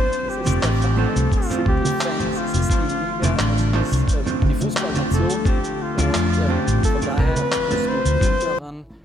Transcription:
0.00 8.18 D3 medium
0.00 8.59 F3 medium
0.00 8.17 A3 medium
0.00 2.67 C4 medium
0.00 8.59 F4 medium
0.00 0.31 C5 loud
0.12 shaker soft
0.29 0.99 G4 loud
0.45 0.57 F1 medium
0.45 0.93 A3 medium
0.45 0.93 C4 medium
0.45 0.93 D4 medium
0.45 0.93 F4 medium
0.45 0.94 D5 loud
0.45 high conga medium
0.45 shaker medium
0.63 1.05 A1 medium
0.63 clap medium
0.63 shaker soft
0.82 shaker soft
0.96 1.45 A3 medium
0.96 1.46 C4 medium
0.96 1.46 D4 medium
0.96 1.46 F4 medium
0.96 1.35 A4 medium
0.96 1.46 C5 loud
1.16 1.26 C2 medium
1.16 shaker medium
1.32 1.67 F4 medium
1.32 kick medium
1.32 shaker soft
1.50 2.15 A3 medium
1.50 2.15 C4 medium
1.50 2.15 D4 medium
1.50 2.15 F4 medium
1.50 2.15 C5 medium
1.50 low conga medium
1.50 shaker soft
1.66 1.78 D2 medium
1.66 2.39 G4 loud
1.66 kick medium
1.85 high conga medium
1.85 shaker medium
2.01 clap loud
2.01 shaker medium
2.19 2.66 A3 medium
2.19 2.66 C4 medium
2.19 2.66 D4 medium
2.19 2.66 F4 medium
2.19 2.67 C5 medium
2.19 low conga medium
2.19 shaker soft
2.37 3.74 F4 medium
2.54 2.64 F1 medium
2.54 shaker medium
2.69 2.82 A3 medium
2.69 2.82 C4 medium
2.69 5.43 D4 medium
2.69 2.82 D4 medium
2.69 2.82 F4 medium
2.69 2.83 C5 loud
2.69 kick loud
2.69 shaker medium
2.89 shaker soft
3.22 3.33 F1 medium
3.22 3.69 A3 medium
3.22 3.69 C4 medium
3.22 3.70 D4 medium
3.22 3.70 F4 medium
3.22 3.70 D5 medium
3.22 high conga medium
3.22 shaker medium
3.39 3.80 A1 medium
3.39 clap loud
3.39 shaker medium
3.58 shaker soft
3.73 4.22 A3 loud
3.73 4.22 C4 medium
3.73 4.22 D4 medium
3.73 4.22 F4 medium
3.73 4.23 C5 loud
3.73 clap soft
3.92 4.02 C2 medium
3.92 shaker medium
4.08 kick medium
4.08 shaker medium
4.25 4.90 A3 medium
4.25 4.91 C4 medium
4.25 4.91 D4 medium
4.25 4.91 F4 medium
4.25 4.91 C5 medium
4.25 low conga medium
4.25 shaker soft
4.42 kick loud
4.42 high conga loud
4.61 high conga medium
4.61 shaker medium
4.77 4.94 G4 medium
4.77 clap loud
4.77 shaker medium
4.94 5.42 A3 medium
4.94 5.42 C4 medium
4.94 5.42 D4 medium
4.94 5.42 F4 medium
4.94 5.42 C5 medium
4.94 high conga medium
4.94 low conga medium
4.94 shaker soft
5.11 5.22 F1 medium
5.11 5.49 A4 medium
5.30 shaker medium
5.45 5.57 A3 medium
5.45 5.57 C4 medium
5.45 8.59 C4 medium
5.45 5.58 D4 medium
5.45 5.58 F4 medium
5.45 5.84 G4 medium
5.45 5.58 C5 loud
5.45 kick loud
5.45 shaker medium
5.64 shaker soft
5.82 6.52 F4 medium
5.97 6.09 D2 medium
5.97 6.45 A3 medium
5.97 6.45 C4 medium
5.97 6.45 D4 medium
5.97 6.45 F4 medium
5.97 6.46 D5 loud
5.97 high conga medium
5.97 shaker medium
6.14 6.56 F2 medium
6.14 clap medium
6.14 shaker medium
6.33 shaker soft
6.48 6.97 A3 loud
6.48 6.97 C4 medium
6.48 6.98 D4 medium
6.48 6.98 F4 medium
6.48 6.84 G4 medium
6.48 6.98 C5 loud
6.67 6.77 A1 medium
6.67 shaker medium
6.83 7.00 A4 medium
6.83 kick loud
6.83 shaker soft
7.01 7.66 A3 medium
7.01 7.66 C4 medium
7.01 7.67 D4 medium
7.01 7.67 F4 medium
7.01 7.67 D5 medium
7.01 low conga medium
7.01 shaker soft
7.18 7.29 C2 medium
7.18 7.90 B4 loud
7.18 kick loud
7.36 high conga loud
7.36 shaker medium
7.52 clap loud
7.52 shaker medium
7.70 8.17 A3 medium
7.70 8.18 C4 medium
7.70 8.18 D4 medium
7.70 8.18 F4 medium
7.70 8.18 C5 medium
7.70 low conga medium
7.70 shaker soft
7.88 8.59 C5 loud
8.05 8.15 D2 medium
8.05 shaker medium
8.20 8.59 D3 medium
8.20 8.33 G3 medium
8.20 8.59 G3 medium
8.20 8.33 C4 medium
8.20 8.34 D4 medium
8.20 8.34 F4 medium
8.20 8.34 C5 medium
8.20 kick loud
8.20 shaker medium
8.40 shaker soft

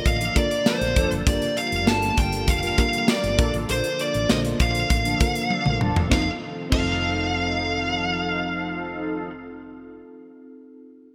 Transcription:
0.00 0.19 D3 medium
0.00 6.08 D3 medium
0.00 1.23 F3 medium
0.00 0.35 A#3 medium
0.00 3.35 A#3 medium
0.00 0.35 D4 medium
0.00 0.36 F4 medium
0.00 6.07 F4 medium
0.00 0.36 A4 medium
0.00 0.36 A#4 medium
0.06 0.28 A1 loud
0.06 0.37 F5 loud
0.06 kick medium
0.06 closed hi-hat medium
0.20 0.33 F3 medium
0.20 0.33 D4 medium
0.20 0.33 A4 loud
0.20 closed hi-hat medium
0.35 1.10 A#3 medium
0.35 1.10 D4 medium
0.35 1.10 F4 medium
0.35 1.10 A4 medium
0.35 1.10 A#4 medium
0.35 0.68 D5 medium
0.35 kick medium
0.35 closed hi-hat medium
0.51 closed hi-hat medium
0.66 0.79 F3 loud
0.66 0.79 D4 loud
0.66 0.79 A4 loud
0.66 1.09 C5 medium
0.66 snare loud
0.66 tambourine medium
0.81 0.93 A#1 medium
0.81 closed hi-hat medium
0.96 1.08 F1 loud
0.96 1.22 F3 loud
0.96 1.22 D4 loud
0.96 1.22 A4 loud
0.96 kick loud
0.96 closed hi-hat medium
1.11 1.23 F#1 medium
1.11 closed hi-hat medium
1.26 1.38 G1 loud
1.26 6.07 F3 medium
1.26 3.37 G3 medium
1.26 1.76 A#3 medium
1.26 1.76 D4 medium
1.26 1.76 F4 medium
1.26 1.76 G4 medium
1.26 1.34 A4 medium
1.26 1.57 D5 loud
1.26 kick loud
1.26 closed hi-hat medium
1.34 1.80 A#4 medium
1.42 closed hi-hat medium
1.57 1.86 F5 loud
1.57 closed hi-hat medium
1.72 1.87 F1 medium
1.72 closed hi-hat soft
1.87 2.10 G1 loud
1.87 2.61 A#3 medium
1.87 2.61 D4 medium
1.87 2.61 F4 medium
1.87 2.62 G4 medium
1.87 2.62 A4 medium
1.87 2.16 A5 loud
1.87 snare loud
1.87 tambourine medium
2.02 closed hi-hat medium
2.17 2.48 G1 loud
2.17 2.49 G5 loud
2.17 kick medium
2.17 closed hi-hat medium
2.32 closed hi-hat medium
2.48 2.71 F1 loud
2.48 2.79 F5 loud
2.48 kick medium
2.48 closed hi-hat medium
2.63 2.76 G3 medium
2.63 2.76 F4 medium
2.63 2.76 A#4 loud
2.63 closed hi-hat medium
2.78 3.37 A#3 medium
2.78 3.37 D4 medium
2.78 3.37 F4 medium
2.78 3.39 G4 medium
2.78 3.38 A#4 medium
2.78 3.07 F5 loud
2.78 kick medium
2.78 closed hi-hat medium
2.93 closed hi-hat medium
3.08 3.21 G3 loud
3.08 3.21 F4 loud
3.08 3.21 A#4 loud
3.08 3.51 D5 loud
3.08 snare loud
3.08 tambourine medium
3.24 3.35 G1 medium
3.24 closed hi-hat medium
3.38 3.50 A#1 loud
3.38 3.64 F3 loud
3.38 4.13 A#3 medium
3.38 6.09 A#3 medium
3.38 4.13 D4 medium
3.38 3.64 D4 loud
3.38 4.13 F4 medium
3.38 3.64 A4 loud
3.38 4.13 A4 medium
3.38 4.13 A#4 loud
3.38 kick loud
3.38 closed hi-hat medium
3.54 3.65 A1 medium
3.54 closed hi-hat medium
3.69 3.81 A#1 loud
3.69 3.98 C5 loud
3.69 closed hi-hat medium
3.84 closed hi-hat medium
3.99 4.30 D5 medium
3.99 closed hi-hat medium
4.14 4.26 A1 medium
4.14 closed hi-hat soft
4.29 4.53 A#1 loud
4.29 5.04 D3 medium
4.29 5.04 A#3 medium
4.29 5.04 F4 medium
4.29 5.04 A4 medium
4.29 5.04 C5 medium
4.29 4.39 D#5 loud
4.29 snare loud
4.29 tambourine medium
4.45 closed hi-hat medium
4.60 4.83 A#1 loud
4.60 5.78 F5 loud
4.60 kick medium
4.60 closed hi-hat medium
4.75 closed hi-hat medium
4.90 5.13 A1 loud
4.90 kick medium
4.90 closed hi-hat medium
5.05 5.18 F3 medium
5.05 5.18 D4 medium
5.05 5.18 A4 medium
5.05 closed hi-hat medium
5.20 5.94 A#3 medium
5.20 5.95 D4 medium
5.20 5.95 F4 medium
5.20 5.95 A4 medium
5.20 5.95 A#4 medium
5.20 kick loud
5.20 closed hi-hat medium
5.35 closed hi-hat medium
5.50 5.64 F3 loud
5.50 5.64 D4 loud
5.50 5.64 A4 loud
5.50 high tom medium
5.66 5.77 A#1 medium
5.66 mid tom medium
5.81 5.93 D#1 loud
5.81 6.07 F3 loud
5.81 6.07 D4 loud
5.81 6.07 A4 loud
5.81 mid tom loud
5.96 6.08 E1 medium
5.96 floor tom loud
6.09 6.28 F1 loud
6.09 9.30 D#3 medium
6.09 6.28 F3 medium
6.09 9.30 F3 medium
6.09 9.30 A3 medium
6.09 6.27 C4 medium
6.09 9.30 C4 medium
6.09 6.28 D#4 medium
6.09 6.28 D#4 loud
6.09 9.30 F4 medium
6.09 6.29 F4 medium
6.09 6.28 A4 loud
6.09 6.29 F5 medium
6.09 kick loud
6.09 snare medium
6.14 6.30 A4 medium
6.70 10.00 F1 loud
6.70 9.30 F3 loud
6.70 9.99 C4 medium
6.70 10.00 D#4 medium
6.70 9.30 D#4 loud
6.70 10.00 F4 medium
6.70 9.30 A4 loud
6.70 9.30 F5 medium
6.70 kick loud
6.70 crash medium
6.75 10.01 A4 loud

